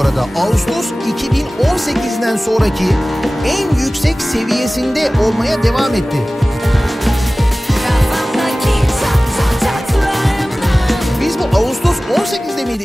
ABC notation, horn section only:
X:1
M:4/4
L:1/16
Q:"Swing 16ths" 1/4=94
K:Gphr
V:1 name="Horn section"
z16 | z16 | z2 [ABd]4 z2 [DFB]4- [DFB] z3 | [CAc]4 [CAc]4 [EGB]4 [CEA]2 z2 |
z16 |]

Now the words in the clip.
arada. Ağustos 2018'den sonraki en yüksek seviyesinde olmaya devam etti. Kafamdaki çat çat çatlarımdan. Biz bu Ağustos 18'de miydi?